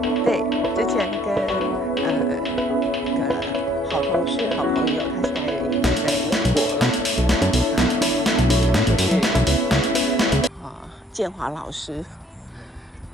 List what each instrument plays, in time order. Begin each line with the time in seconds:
Already playing: violin section D4 A4 B4 E5 C#6
0.03 tine electric piano B3 D4 E4 A4 C#5, closed hi-hat
0.16 closed hi-hat
0.27 clean electric guitar D4 E4 A4 B4 C#5, tambourine
0.41 tambourine
0.52 muted clean electric guitar stroke, closed hi-hat
0.64 clean electric guitar D4 E4 A4 B4 C#5, closed hi-hat
0.75 horn section F#3 F#4, tine electric piano B3 D4 E4 A4 C#6, tambourine
0.89 closed hi-hat
1.00 closed hi-hat
1.13 closed hi-hat
1.25 tambourine
1.36 clean electric guitar D4 E4 A4 B4 C#5, closed hi-hat
1.48 horn section F#3 F#4, closed hi-hat
1.61 clean electric guitar D4 E4 A4 B4 C#5, closed hi-hat
1.72 tine electric piano B3 C#4 E4 G#4 C#5, violin section C#4, clean electric guitar E4 B4 C#5, tambourine
1.86 tambourine
1.96 tine electric piano B3 C#4 E4 G#4 C#5, closed hi-hat
2.09 closed hi-hat
2.21 clean electric guitar E4 B4 C#5, tambourine
2.35 tambourine
2.45 muted clean electric guitar stroke, closed hi-hat
2.58 clean electric guitar E4 B4 E5, closed hi-hat
2.69 tine electric piano B3 C#4 E4 G#4 C#5, tambourine
2.82 closed hi-hat
2.94 closed hi-hat
3.06 closed hi-hat
3.18 tambourine
3.30 clean electric guitar E4 B4 E5, closed hi-hat
3.42 closed hi-hat
3.54 clean electric guitar E4 B4 C#5, closed hi-hat
3.66 tine electric piano B3 C#4 E4 G#4 C#5, tambourine
3.78 tambourine
3.90 tine electric piano B3 C#4 E4 G#4 C#5, closed hi-hat
4.03 closed hi-hat
4.14 clean electric guitar E4 B4 E5, tambourine
4.27 closed hi-hat
4.38 muted clean electric guitar stroke, closed hi-hat
4.51 clean electric guitar E4 B4 C#5, closed hi-hat
4.62 horn section F#3 F#4, tine electric piano B3 C#4 E4 G#4 C#5, tambourine
4.76 closed hi-hat
4.87 closed hi-hat
5.00 closed hi-hat
5.11 tambourine
5.24 clean electric guitar E4 B4 C#5, closed hi-hat
5.36 closed hi-hat
5.48 clean electric guitar E4 B4 C#5, closed hi-hat
5.59 tine electric piano B3 C#4 E4 G#4 C#5, tambourine
5.72 closed hi-hat, tambourine
5.83 analog synth bass B1, tine electric piano B3 D4 E4 A4 C#5, violin section D4 A4 C#5 E5, snare, closed hi-hat
5.97 closed hi-hat
6.08 clean electric guitar D4 E4 A4 C#5, open hi-hat
6.32 snare, closed hi-hat
6.45 analog synth bass B1, muted clean electric guitar stroke, closed hi-hat
6.56 tine electric piano B3 D4 E4 A4 C#5, clean electric guitar D4 E4 A4 C#5, open hi-hat
6.69 closed hi-hat
6.81 analog synth bass B2, snare, closed hi-hat
6.94 closed hi-hat
7.05 open hi-hat
7.18 analog synth bass B1, closed hi-hat
7.29 snare, closed hi-hat
7.41 analog synth bass F#2, clean electric guitar D4 E4 A4 C#5, closed hi-hat
7.53 analog synth bass B1, tine electric piano B3 D4 E4 A4 C#5, open hi-hat
7.77 analog synth bass B1, tine electric piano B3 D4 E4 A4 C#5, snare, closed hi-hat
7.90 closed hi-hat
8.01 clean electric guitar D4 E4 A4 C#5, open hi-hat
8.26 snare, closed hi-hat
8.38 analog synth bass B1, muted clean electric guitar stroke, closed hi-hat
8.49 tine electric piano B3 D4 E4 A4 C#5, clean electric guitar D4 E4 A4 C#5, open hi-hat
8.63 closed hi-hat
8.74 analog synth bass A2, snare, closed hi-hat
8.87 analog synth bass A1, closed hi-hat
8.99 analog synth bass F#2, open hi-hat
9.11 analog synth bass F#2, closed hi-hat
9.23 snare, closed hi-hat
9.35 analog synth bass B1, clean electric guitar D4 E4 A4 C#5, closed hi-hat
9.47 analog synth bass C#2, tine electric piano B3 C#4 E4 G#4 C#5, violin section C#4 B4, clean electric guitar E4 B4 C#5, open hi-hat
9.60 tambourine
9.70 analog synth bass C#2, tine electric piano B3 C#4 E4 G#4 C#5, snare, closed hi-hat
9.84 closed hi-hat
9.95 clean electric guitar E4 B4 C#5, open hi-hat
10.19 snare, closed hi-hat
10.32 analog synth bass C#2, muted clean electric guitar stroke, closed hi-hat
10.43 tine electric piano B3 C#4 E4 G#4, clean electric guitar E4 B4 C#5, open hi-hat